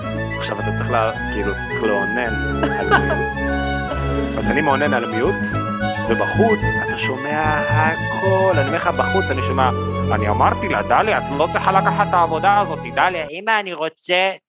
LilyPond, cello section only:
\new Staff \with { instrumentName = "Cello section" } { \clef bass \time 4/4 \key a \lydian \tempo 4 = 109 a,4 a,4 b,4 b,4 | cis4 cis4 cis4 cis4 | \key a \major gis,16 gis,16 gis,16 gis,16 r16 gis,16 gis,16 gis,16 gis,16 gis,16 gis,16 gis,16 gis,16 gis,16 gis,16 gis,16 | a,16 a,16 a,16 a,16 r16 a,16 a,16 a,16 a,16 a,16 a,16 a,16 a,16 a,16 a,16 a,16 |
fis,1 | e,2.~ e,8. r16 | }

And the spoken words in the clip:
עכשיו, אתה צריך, לה, כאילו, אתה צריך לאונן על מיוט. אז אני מאונן על מיוט, ובחוץ אתה שומע הכל. אני אומר לך, בחוץ אני שומע, אני אמרתי לה, דליה, את לא צריכה לקחת את העבודה הזאת, דליה, אמא, אני רוצה